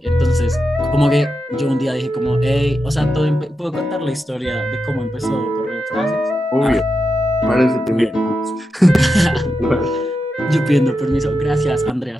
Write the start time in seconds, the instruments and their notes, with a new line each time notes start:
0.05 upright bass E1, clarinet B4
0.52 clarinet D#5
0.75 nylon-string guitar G3 B3, clarinet E5
0.80 nylon-string guitar E4
1.23 clarinet C5
1.49 nylon-string guitar B3, clarinet B4
1.53 nylon-string guitar G3 E4
1.69 clarinet B4
1.82 clarinet B4
1.88 clarinet A4
2.25 upright bass B1
3.00 nylon-string guitar F#3 B3 D#4
3.73 nylon-string guitar F#3 B3 D#4
4.44 upright bass A1, clarinet C5
4.95 clarinet B4
5.12 clarinet B4
5.19 nylon-string guitar A3 C4, clarinet A4
5.23 nylon-string guitar E4
5.67 clarinet C5
5.90 nylon-string guitar A3 C4 E4, clarinet D#5
6.30 clarinet E5
6.67 upright bass A1
7.42 nylon-string guitar A3 C4 E4
8.13 nylon-string guitar A3 C4 E4
8.88 upright bass E1, clarinet C5
9.35 clarinet B4
9.60 nylon-string guitar G3 B3 E4, clarinet B4
10.33 clarinet C5
10.38 nylon-string guitar B2 G3 E4
10.70 clarinet B4
10.89 clarinet A4
11.11 upright bass A1
11.86 nylon-string guitar A3 C4